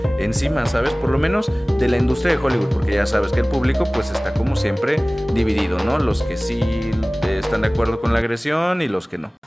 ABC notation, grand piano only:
X:1
M:4/4
L:1/8
Q:1/4=146
K:Gm
V:1 name="Grand piano"
c2 d2 B A B2 | G2 A2 B2 c B | c2 e2 d2 c B | G2 A2 B2 c B |
c2 d2 B A B2 |]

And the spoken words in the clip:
encima, ¿sabes? Por lo menos de la industria de Hollywood, porque ya sabes que el público pues está como siempre dividido, ¿no? Los que sí están de acuerdo con la agresión y los que no.